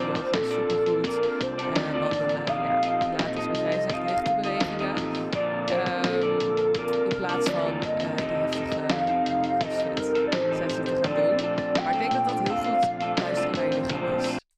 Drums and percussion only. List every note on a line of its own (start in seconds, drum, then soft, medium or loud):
0.15 kick medium
0.15 closed hi-hat soft
0.34 snare loud
0.34 closed hi-hat medium
0.51 closed hi-hat soft
0.70 closed hi-hat medium
0.86 closed hi-hat soft
1.04 kick medium
1.04 closed hi-hat medium
1.23 closed hi-hat soft
1.41 kick medium
1.41 closed hi-hat medium
1.59 closed hi-hat soft
1.76 snare loud
1.76 closed hi-hat medium
2.11 kick medium
2.11 closed hi-hat medium
2.29 closed hi-hat soft
2.47 kick loud
2.47 closed hi-hat medium
2.83 closed hi-hat medium
3.01 kick medium
3.01 closed hi-hat soft
3.19 snare loud
3.19 closed hi-hat medium
3.37 closed hi-hat soft
3.55 closed hi-hat medium
3.72 closed hi-hat soft
3.90 kick medium
3.90 closed hi-hat loud
4.08 closed hi-hat soft
4.26 kick medium
4.26 closed hi-hat medium
4.44 closed hi-hat soft
4.60 snare loud
4.60 closed hi-hat medium
4.79 closed hi-hat soft
4.97 kick medium
4.97 snare soft
4.97 closed hi-hat medium
5.15 closed hi-hat soft
5.33 kick loud
5.33 closed hi-hat medium
5.68 closed hi-hat medium
5.86 kick medium
5.86 closed hi-hat soft
6.04 snare loud
6.04 closed hi-hat medium
6.21 closed hi-hat soft
6.40 closed hi-hat medium
6.57 closed hi-hat soft
6.75 kick medium
6.75 closed hi-hat loud
6.93 closed hi-hat soft
7.11 kick medium
7.11 closed hi-hat medium
7.29 closed hi-hat soft
7.46 snare loud
7.46 closed hi-hat medium
7.82 kick medium
7.82 closed hi-hat medium
8.00 closed hi-hat soft
8.18 kick loud
8.18 closed hi-hat medium
8.53 closed hi-hat medium
8.72 kick medium
8.72 closed hi-hat soft
8.89 snare loud
8.89 closed hi-hat medium
9.07 closed hi-hat soft
9.26 closed hi-hat medium
9.44 closed hi-hat soft
9.61 kick medium
9.61 closed hi-hat loud
9.80 closed hi-hat soft
9.97 kick medium
9.97 closed hi-hat medium
10.15 closed hi-hat soft
10.32 snare loud
10.32 closed hi-hat medium
10.69 closed hi-hat medium
10.86 closed hi-hat soft
11.04 kick loud
11.04 closed hi-hat medium
11.39 closed hi-hat medium
11.58 kick medium
11.58 closed hi-hat soft
11.75 snare loud
11.75 closed hi-hat medium
11.93 closed hi-hat soft
12.11 closed hi-hat medium
12.29 closed hi-hat soft
12.46 kick medium
12.46 closed hi-hat medium
12.64 closed hi-hat soft
12.83 kick medium
12.83 closed hi-hat medium
13.00 closed hi-hat medium
13.17 snare loud
13.17 closed hi-hat medium
13.54 kick medium
13.54 closed hi-hat medium
13.72 closed hi-hat soft
13.89 kick loud
13.89 closed hi-hat medium
14.24 closed hi-hat medium